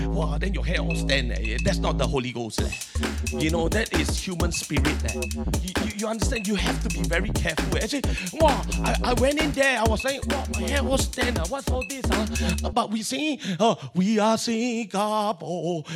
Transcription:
Already playing: wobble bass A1
0.22 closed hi-hat
0.45 closed hi-hat
0.76 closed hi-hat
0.90 claves
0.99 closed hi-hat
1.13 cross-stick
1.36 closed hi-hat
1.45 claves
1.58 closed hi-hat, claves
1.68 closed hi-hat
2.04 closed hi-hat
2.58 wobble bass D2, kick, closed hi-hat, crash, shaker
2.72 claves
2.81 open hi-hat, shaker
2.95 wobble bass D2, cross-stick, shaker
3.04 snare, shaker
3.18 closed hi-hat
3.27 wobble bass D2, open hi-hat, claves, shaker
3.41 closed hi-hat, shaker
3.49 closed hi-hat, shaker
3.63 wobble bass A1
3.72 kick, open hi-hat, shaker
3.86 closed hi-hat, shaker
3.95 wobble bass D2, snare, shaker
4.09 kick, closed hi-hat
4.17 open hi-hat, shaker
4.32 shaker
4.40 wobble bass D2, kick, closed hi-hat, shaker
4.54 claves
4.63 open hi-hat, shaker
4.77 wobble bass D2, kick, cross-stick, shaker
4.86 snare, shaker
5.00 closed hi-hat
5.08 wobble bass D2, open hi-hat, claves, shaker
5.22 closed hi-hat, claves, shaker
5.31 closed hi-hat, shaker
5.45 wobble bass A1
5.54 kick, open hi-hat, shaker
5.68 closed hi-hat, shaker
5.76 wobble bass D2, snare, shaker
5.90 closed hi-hat
5.99 open hi-hat, shaker
6.13 shaker
6.22 wobble bass A1, kick, closed hi-hat, shaker
6.36 claves
6.45 open hi-hat, shaker
6.59 wobble bass A1, cross-stick, shaker
6.67 snare, shaker
6.81 closed hi-hat
6.90 wobble bass A1, open hi-hat, claves, shaker
7.04 closed hi-hat, shaker
7.13 closed hi-hat, shaker
7.27 wobble bass E1
7.36 kick, open hi-hat, shaker
7.50 closed hi-hat, shaker
7.58 wobble bass A1, snare, shaker
7.72 kick, closed hi-hat
7.81 open hi-hat, shaker
7.95 shaker
8.04 wobble bass A1, kick, closed hi-hat, shaker
8.18 claves
8.27 open hi-hat, shaker
8.40 wobble bass A1, kick, cross-stick, shaker
8.49 snare, shaker
8.63 closed hi-hat
8.72 wobble bass A1, open hi-hat, claves, shaker
8.86 closed hi-hat, claves, shaker
8.95 closed hi-hat, shaker
9.08 wobble bass E1
9.17 kick, open hi-hat, shaker
9.31 closed hi-hat, shaker
9.40 wobble bass A1, snare, shaker
9.54 closed hi-hat
9.63 open hi-hat, shaker
9.77 shaker
9.86 wobble bass D2, kick, closed hi-hat, shaker
9.99 claves
10.08 open hi-hat, shaker
10.22 wobble bass D2, cross-stick, shaker
10.31 snare, shaker
10.45 closed hi-hat
10.54 wobble bass D2, open hi-hat, claves, shaker
10.68 closed hi-hat, shaker
10.76 closed hi-hat, shaker
10.90 wobble bass A1
10.99 kick, open hi-hat, shaker
11.13 closed hi-hat, shaker
11.22 wobble bass D2, snare, shaker
11.36 kick, closed hi-hat
11.45 open hi-hat, shaker
11.59 shaker
11.67 wobble bass D2, kick, closed hi-hat, shaker
11.81 claves
11.90 open hi-hat, shaker
12.04 wobble bass D2, kick, cross-stick, shaker
12.13 snare, shaker
12.27 closed hi-hat
12.35 wobble bass D2, open hi-hat, claves, shaker
12.49 closed hi-hat, claves, shaker
12.58 closed hi-hat, shaker

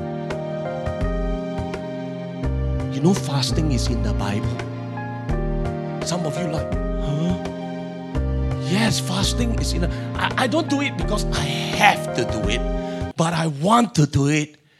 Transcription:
Already playing: tine electric piano D#3 A#3 F4 G4 D5 F5 G5, string section D#3 G3 A#3 D#4 G5
0.16 cajon slap
0.30 tine electric piano D#5, cajon slap
0.50 tine electric piano D#5, cajon slap
0.65 tine electric piano C5 F5, cajon slap
0.67 cajon slap
0.86 tine electric piano D#5, cajon bass
0.99 sub bass F1, string section C3 F3 G#3 D#4, tine electric piano F3 C4 G4 G#4, cajon bass
1.04 tine electric piano D#5
1.22 cajon slap
1.36 cajon slap
1.58 cajon bass
1.72 cajon slap
1.74 cajon slap
1.94 cajon slap
2.08 cajon slap
2.29 cajon slap
2.42 sub bass C2, tine electric piano C3 C4 D#4 A#4 D5, string section D#3 A#3 D5, cajon bass, cajon slap
2.65 cajon slap
2.80 cajon bass
3.01 cajon slap
3.16 cajon slap
3.35 cajon slap
3.48 sub bass A#1, tine electric piano A#2 A#3 C4 G#4, string section D3 F3 G#3 F4, cajon slap
3.53 tine electric piano D5
3.71 cajon slap
3.87 cajon bass
4.07 cajon slap
4.22 cajon slap
4.44 cajon bass
4.58 cajon slap
4.60 cajon slap
4.79 cajon slap
4.93 tine electric piano G#5, cajon slap
5.15 cajon slap
5.28 sub bass D#1, tine electric piano D#3 A#3 F4 F#4 G5, string section D#3 G3 A#3 D#4 G4, cajon bass, cajon slap
5.33 tine electric piano D5
5.38 tine electric piano G4
5.50 cajon slap
5.65 tine electric piano F5, cajon bass
5.87 cajon slap
6.01 tine electric piano D#5, cajon slap
6.21 tine electric piano D#5, cajon slap
6.36 tine electric piano C5 F5, cajon slap
6.38 cajon slap
6.57 tine electric piano D#5, cajon bass
6.71 sub bass F1, string section C3 F3 G#3 D#4 G5, tine electric piano F3 C4 G4 G#4, cajon bass
6.76 tine electric piano D#5
6.93 cajon slap
7.08 cajon slap
7.29 cajon bass
7.44 cajon slap
7.46 cajon slap
7.65 cajon slap
7.79 cajon slap
8.01 cajon slap
8.14 sub bass C2, tine electric piano C3 C4 D#4 A#4 D5, string section C3 D#3 A#3 G4 D5, cajon bass, cajon slap
8.36 cajon slap
8.51 cajon bass
8.72 cajon slap
8.87 cajon slap
9.06 cajon slap
9.20 sub bass A#1, tine electric piano A#2 A#3 C4 G#4, string section D3 F3 G#3 F4, cajon slap
9.24 tine electric piano D5
9.42 cajon slap
9.58 cajon bass
9.78 cajon slap
9.93 cajon slap
10.15 cajon bass
10.29 cajon slap
10.31 cajon slap
10.50 cajon slap
10.64 cajon slap
10.68 tine electric piano G#5
10.86 cajon slap
10.99 sub bass D#1, tine electric piano D#3 A#3 F4 F#4 G5, string section D#3 G3 D#4 G5, cajon bass, cajon slap
11.04 tine electric piano D5
11.09 tine electric piano G4
11.22 cajon slap
11.36 tine electric piano F5, cajon bass
11.58 cajon slap
11.73 tine electric piano D#5, cajon slap
11.92 tine electric piano D#5, cajon slap
12.08 tine electric piano C5 F5, cajon slap
12.09 cajon slap
12.29 tine electric piano D#5, cajon bass
12.42 sub bass F1, string section C3 F3 G#3 D#4, tine electric piano F3 C4 G4 G#4, cajon bass
12.47 tine electric piano D#5
12.64 cajon slap
12.79 cajon slap
13.01 cajon bass

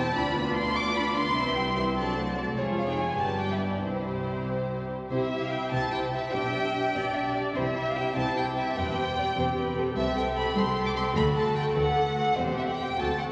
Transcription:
Already playing: viola section C4 E4, violin section G4 C5 A5
0.14 cello section D2, double bass section D2, violin section D4 D5 B5, viola section D4 F4
0.34 viola section B3 D4, violin section F4 B4
0.55 violin section D4 D5 C6, viola section D4 F4
0.74 viola section B3 D4, violin section F4 B4 D6
0.95 violin section D4 D5 B5, viola section D4 F4
1.15 viola section B3 D4, violin section F4 B4 C6
1.36 cello section C2, double bass section C2, viola section E3 C4, violin section E4 E5
1.55 viola section G3 E4, violin section G4 G5
1.76 viola section E3 C4, violin section E4 E5 C6
1.95 viola section F#3 D4, violin section A4 D5 A5
2.16 viola section A3 C4, violin section F#4 C5
2.34 viola section F#3 D4, violin section A4 D5
2.55 double bass section F1, cello section F2, viola section G#3 F4, violin section G#4 C#5
2.79 violin section F5
2.87 viola section D#4, violin section G5
2.97 violin section G#5
3.18 double bass section G1, cello section G2, viola section G3 D4, violin section G4 B4 A5
3.40 violin section G5
3.52 violin section E5
3.62 violin section D5
3.81 double bass section C2, cello section C3, viola section G3 E4, violin section G4 C5
5.10 double bass section C2, cello section C3, viola section E4 G4, violin section C5 E5
5.31 viola section E4 G4, violin section E5
5.41 violin section F5
5.51 viola section E4 G4, violin section G5
5.71 double bass section C2, cello section C3, viola section E4 G4, violin section C5 A5
5.92 viola section E4 G4, violin section G5
6.12 viola section E4 G4, violin section E5
6.32 double bass section B1, cello section B2, viola section D4 G4, violin section E5 G5
6.53 viola section D4 G4
6.74 viola section D4 G4
6.95 double bass section B1, cello section B2, viola section D4 G4, violin section D5
7.14 viola section D4 G4, violin section E5
7.34 viola section D4 G4, violin section D5
7.55 double bass section C2, cello section C3, viola section E4 G4, violin section C5 E5
7.77 viola section E4 G4, violin section E5
7.89 violin section F5
7.96 viola section E4 G4, violin section G5
8.15 double bass section C2, cello section C3, viola section E4 G4, violin section C5 A5
8.36 viola section E4 G4, violin section G5
8.55 viola section E4 G4, violin section E5
8.75 double bass section E1, cello section E2, viola section C4 G4, violin section B4 G5
8.96 viola section C4 G4, violin section C5
9.16 viola section C4 G4, violin section D5
9.36 double bass section E1, cello section E2, viola section C4 G4, violin section C5
9.57 viola section C4 G4, violin section B4
9.76 viola section C4 G4, violin section A4
9.95 double bass section C2, cello section C2, viola section C4 A4, violin section G4 E5
10.16 viola section C4 A4, violin section G5
10.35 viola section C4 A4, violin section B5
10.55 double bass section C2, cello section C2, viola section C4 A4, violin section C6
10.75 viola section C4 A4
10.86 violin section D6
10.95 viola section C4 A4, violin section C6
11.15 double bass section D2, cello section D2, viola section A3 A4, violin section F#4 B5
11.35 viola section A3 A4, violin section A5
11.56 viola section A3 A4, violin section G5
11.75 double bass section D2, cello section D2, viola section A3 A4, violin section B4 F#5
11.95 viola section A3 A4, violin section A4
12.15 viola section A3 A4, violin section F#4
12.36 double bass section E1, cello section E2, viola section C4 G4, violin section G4 C5
12.57 viola section C4 G4, violin section E5
12.67 violin section F#5
12.77 viola section C4 G4, violin section G5
12.99 cello section D2, double bass section D2, viola section C4 F#4, violin section A4 A5
13.19 viola section C4 F#4, violin section F#5

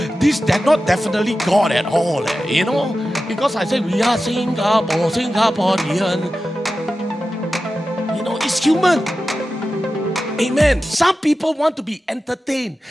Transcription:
Already playing: string section A3 E4
0.09 string section D3 F3 A4, synth pluck E3 F5
0.20 synth pluck A3 A4
0.31 synth pluck A3
0.42 synth pluck E3 A4
0.53 synth pluck A3 A4, clap
0.64 synth pluck A3 C5
0.75 synth pluck E3 A4
0.86 synth pluck A3 A4
0.97 synth pluck A3 A4
1.08 synth pluck E3 C5
1.19 synth pluck A3 A4
1.30 synth pluck A3 A4
1.41 synth pluck E3 F5, clap
1.52 synth pluck A3 A4
1.63 synth pluck A3 E5
1.74 synth pluck E3 A4
1.85 synth pluck A3 E5
1.96 synth pluck A3 A4, cross-stick
2.07 synth pluck E3
2.18 synth pluck A3 A4
2.28 synth pluck A3 A4, clap
2.39 synth pluck E3 B4
2.50 synth pluck A3 A4
2.61 synth pluck A3 A4, cross-stick
2.72 synth pluck E3 A4
2.83 synth pluck A3 C5
2.94 synth pluck A3 A4
3.05 synth pluck E3 A4
3.16 synth pluck A3 D5, clap
3.27 synth pluck A3 A4
3.38 synth pluck E3 E5, cross-stick
3.49 synth pluck A3 A4
3.60 string section E3 G#3 B3 G#4 B4, synth pluck G#3 G#5
3.71 synth pluck G#3 B4
3.82 synth pluck E3
3.93 synth pluck G#3 B4
4.04 synth pluck G#3 B4, clap
4.15 synth pluck E3 D5
4.26 synth pluck G#3 B4
4.37 synth pluck G#3 B4
4.48 synth pluck E3 B4
4.58 synth pluck G#3 D5
4.69 synth pluck G#3 B4
4.80 synth pluck E3 B4
4.91 synth pluck G#3 G#5, clap
5.02 synth pluck G#3 B4
5.13 synth pluck E3 F5
5.24 synth pluck G#3 B4
5.35 synth pluck G#3 G#5
5.46 synth pluck E3 B4, cross-stick
5.57 synth pluck G#3
5.68 synth pluck G#3 B4
5.79 synth pluck E3 B4, clap
5.90 synth pluck G#3 D5
6.01 synth pluck G#3 B4
6.12 synth pluck E3 B4
6.23 synth pluck G#3 B4
6.33 synth pluck G#3 D5
6.45 synth pluck E3 B4
6.56 synth pluck G#3 B4
6.66 synth pluck G#3 G#5, clap
6.77 synth pluck E3 B4
6.88 synth pluck G#3 F5, cross-stick
6.99 synth pluck G#3 B4
7.10 synth pluck E3 A5, string section F3 A3 C4 A4 C5
7.21 synth pluck A3 C5
7.32 synth pluck A3
7.43 synth pluck E3 C5
7.54 synth pluck A3 C5, clap
7.65 synth pluck A3 E5
7.76 synth pluck E3 C5
7.87 synth pluck A3 C5
7.98 synth pluck A3 C5
8.09 synth pluck E3 E5
8.20 synth pluck A3 C5
8.31 synth pluck A3 C5
8.42 synth pluck E3 A5, clap
8.53 synth pluck A3 C5
8.64 synth pluck A3 G5
8.74 synth pluck E3 C5
8.85 string section D3 G3 G4, synth pluck A3 F5
8.96 synth pluck A3 G4, cross-stick
9.07 synth pluck E3, clap
9.18 synth pluck A3 G4
9.29 synth pluck A3 G4, clap
9.40 synth pluck E3 C5
9.51 synth pluck A3 G4
9.62 synth pluck A3 G4, cross-stick
9.73 synth pluck E3 G4, swell
9.84 synth pluck A3 C5
9.95 synth pluck A3 G4
10.06 synth pluck E3 G4
10.17 synth pluck A3 B4, clap
10.28 synth pluck A3 G4
10.39 synth pluck E3 B4, cross-stick
10.49 synth pluck A3 G4
10.60 string section C3 E3 A3 E4 A4, synth pluck E5, kick, snare, closed hi-hat, riser
10.71 synth pluck A3 A4, closed hi-hat
10.82 synth pluck E3, open hi-hat

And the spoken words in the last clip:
This, that's not definitely God at all, eh, you know? Because I say, we are Singapore, Singaporean. You know, it's human. Amen. Some people want to be entertained.